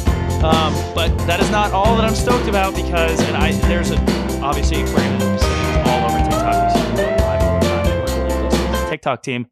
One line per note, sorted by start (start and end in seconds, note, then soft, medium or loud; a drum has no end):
0.05 0.25 F1 medium
0.05 0.27 F2 medium
0.05 0.27 C3 medium
0.05 0.28 F3 medium
0.05 0.27 F3 medium
0.05 0.28 C4 medium
0.05 0.27 F4 medium
0.05 0.27 A4 medium
0.05 kick medium
0.05 closed hi-hat medium
0.27 0.83 F1 medium
0.27 0.49 F2 medium
0.27 0.49 C3 medium
0.27 0.49 C4 soft
0.27 0.49 F4 soft
0.27 0.50 A4 soft
0.27 closed hi-hat soft
0.40 kick medium
0.50 0.71 F2 medium
0.50 0.72 C3 medium
0.50 0.72 F3 medium
0.50 0.72 C4 soft
0.50 0.71 F4 medium
0.50 0.70 A4 medium
0.50 snare loud
0.50 closed hi-hat medium
0.71 0.93 F2 medium
0.71 0.94 C3 medium
0.71 1.39 C4 soft
0.71 1.38 F4 soft
0.71 1.39 A4 medium
0.75 snare soft
0.75 closed hi-hat medium
0.95 1.32 F1 medium
0.95 1.16 F2 medium
0.95 1.16 C3 medium
0.95 closed hi-hat medium
1.07 kick medium
1.19 1.39 F2 medium
1.19 1.39 C3 medium
1.19 1.39 F3 medium
1.19 closed hi-hat soft
1.30 closed hi-hat medium
1.39 1.77 B1 medium
1.39 1.60 F2 medium
1.39 1.60 C3 medium
1.39 1.62 F3 medium
1.39 1.61 C4 medium
1.39 1.60 F4 medium
1.39 1.60 A4 medium
1.39 snare loud
1.39 closed hi-hat medium
1.61 1.83 F2 medium
1.61 1.83 C3 medium
1.61 1.84 C4 soft
1.61 1.84 F4 medium
1.61 1.84 A4 medium
1.61 closed hi-hat medium
1.84 2.03 C2 medium
1.84 2.06 C3 medium
1.84 2.05 C3 medium
1.84 2.06 E3 medium
1.84 2.07 G3 medium
1.84 2.06 G3 medium
1.84 2.07 C4 medium
1.84 2.06 E4 medium
1.84 2.04 G4 medium
1.84 kick medium
1.84 closed hi-hat medium
2.06 2.64 C2 medium
2.06 2.27 C3 medium
2.06 2.27 E3 medium
2.06 2.28 C4 soft
2.06 2.29 E4 soft
2.06 2.28 G4 medium
2.06 closed hi-hat medium
2.19 kick medium
2.19 closed hi-hat medium
2.29 2.50 C3 medium
2.29 2.50 E3 medium
2.29 2.51 G3 medium
2.29 2.52 C4 medium
2.29 2.52 E4 medium
2.29 2.51 G4 medium
2.29 snare loud
2.29 closed hi-hat medium
2.52 2.72 C3 medium
2.52 2.72 E3 medium
2.52 3.17 C4 soft
2.52 3.18 E4 soft
2.52 3.20 G4 soft
2.52 snare soft
2.52 closed hi-hat soft
2.64 closed hi-hat medium
2.75 3.12 C2 medium
2.75 2.94 C3 medium
2.75 2.95 E3 medium
2.75 closed hi-hat medium
2.96 3.17 C3 medium
2.96 3.17 E3 medium
2.96 3.18 G3 medium
2.96 closed hi-hat soft
3.08 closed hi-hat medium
3.19 3.56 G2 medium
3.19 3.39 C3 medium
3.19 3.39 E3 medium
3.19 3.41 G3 medium
3.19 3.41 C4 medium
3.19 3.41 E4 medium
3.19 3.39 G4 medium
3.19 snare loud
3.19 closed hi-hat soft
3.41 3.61 C3 medium
3.41 3.61 E3 medium
3.41 3.63 C4 soft
3.41 3.63 E4 soft
3.41 3.63 G4 medium
3.41 kick medium
3.41 closed hi-hat soft
3.51 closed hi-hat medium
3.62 3.81 C2 medium
3.62 3.85 C3 medium
3.62 3.84 C3 medium
3.62 3.84 E3 medium
3.62 3.86 G3 medium
3.62 3.84 G3 loud
3.62 3.86 C4 medium
3.62 3.85 E4 medium
3.62 3.83 G4 medium
3.62 kick medium
3.62 closed hi-hat soft
3.85 4.41 C2 medium
3.85 4.05 C3 medium
3.85 4.06 E3 medium
3.85 4.05 C4 medium
3.85 4.05 E4 soft
3.85 4.07 G4 medium
3.85 closed hi-hat medium
3.97 kick medium
4.06 4.28 C3 medium
4.06 4.28 E3 medium
4.06 4.29 G3 medium
4.06 4.28 C4 medium
4.06 4.28 E4 medium
4.06 4.27 G4 medium
4.06 snare medium
4.06 closed hi-hat medium
4.28 4.50 C3 medium
4.28 4.50 E3 medium
4.28 4.94 C4 soft
4.28 4.94 E4 soft
4.28 4.95 G4 soft
4.28 closed hi-hat medium
4.52 4.89 C2 medium
4.52 4.72 C3 medium
4.52 4.72 E3 medium
4.52 closed hi-hat medium
4.63 kick medium
4.74 4.95 C3 medium
4.74 4.96 E3 medium
4.74 4.96 G3 medium
4.74 closed hi-hat medium
4.86 closed hi-hat medium
4.93 5.34 G2 medium
4.93 5.17 C3 medium
4.93 5.17 E3 medium
4.93 5.17 G3 medium
4.93 5.18 C4 medium
4.93 5.18 E4 medium
4.93 5.16 G4 medium
4.93 closed hi-hat soft
4.97 snare medium
5.17 5.39 C3 medium
5.17 5.39 E3 medium
5.17 5.41 C4 soft
5.17 5.41 E4 soft
5.17 5.41 G4 medium
5.17 5.43 C5 medium
5.17 closed hi-hat medium
5.41 5.60 D#2 medium
5.41 5.63 D#3 medium
5.41 6.53 D#3 medium
5.41 5.64 F3 medium
5.41 5.63 A#3 medium
5.41 5.62 D#4 medium
5.41 5.61 G4 medium
5.41 5.88 D#5 medium
5.41 kick medium
5.41 crash medium
5.62 6.18 D#2 medium
5.62 6.29 F3 medium
5.62 5.84 A#3 soft
5.62 5.86 D#4 soft
5.62 5.85 G4 soft
5.62 closed hi-hat medium
5.75 kick medium
5.85 6.53 F3 soft
5.85 6.51 G3 medium
5.85 6.50 A#3 medium
5.85 6.50 D#4 medium
5.85 6.49 G4 soft
5.85 6.33 G5 medium
5.85 snare medium
5.85 closed hi-hat medium
6.08 7.20 D#4 medium
6.08 closed hi-hat soft
6.19 kick medium
6.30 7.04 A#1 medium
6.30 6.74 F3 medium
6.30 6.83 F5 medium
6.30 closed hi-hat medium
6.50 6.97 G3 medium
6.50 6.73 A#3 soft
6.50 6.74 D#4 soft
6.50 6.74 G4 medium
6.50 closed hi-hat soft
6.74 6.97 F3 medium
6.74 7.18 F3 medium
6.74 6.97 A#3 medium
6.74 6.95 D#4 soft
6.74 6.94 G4 medium
6.74 snare medium
6.74 closed hi-hat medium
6.83 6.98 D#5 medium
6.95 7.20 G3 medium
6.95 7.18 A#3 soft
6.95 7.19 D#4 soft
6.95 7.19 G4 medium
6.95 7.64 E5 medium
6.95 closed hi-hat soft
7.18 7.38 F2 medium
7.18 7.41 F3 medium
7.18 7.40 C4 medium
7.18 7.40 E4 medium
7.18 7.39 A4 medium
7.18 kick medium
7.18 closed hi-hat medium
7.40 7.97 F2 medium
7.40 8.06 F3 medium
7.40 7.62 C4 soft
7.40 7.63 E4 soft
7.40 7.63 A4 medium
7.40 kick medium
7.40 closed hi-hat medium
7.61 8.31 F3 medium
7.61 8.29 C4 medium
7.61 8.30 C4 medium
7.61 8.28 E4 medium
7.61 7.85 D5 medium
7.61 snare loud
7.61 closed hi-hat medium
7.66 8.28 A4 medium
7.84 8.93 E4 medium
7.84 8.72 C5 medium
7.84 kick medium
7.84 closed hi-hat medium
8.07 8.82 C2 medium
8.07 8.51 F3 medium
8.07 closed hi-hat medium
8.29 8.75 C4 medium
8.29 8.50 C4 soft
8.29 8.50 E4 soft
8.29 8.51 A4 medium
8.29 closed hi-hat soft
8.50 8.74 F3 medium
8.50 8.93 F3 medium
8.50 8.73 C4 medium
8.50 8.72 E4 medium
8.50 8.70 A4 medium
8.50 snare medium
8.50 closed hi-hat medium
8.71 8.93 C4 soft
8.71 8.93 C4 medium
8.71 8.93 E4 soft
8.71 8.93 A4 medium
8.71 8.93 C5 medium
8.71 closed hi-hat medium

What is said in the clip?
Um, but that is not all that I'm stoked about because, and I there's a obviously Aquarium of the Pacific is all over TikTok. We see them going live all the time. They work really closely with the TikTok team.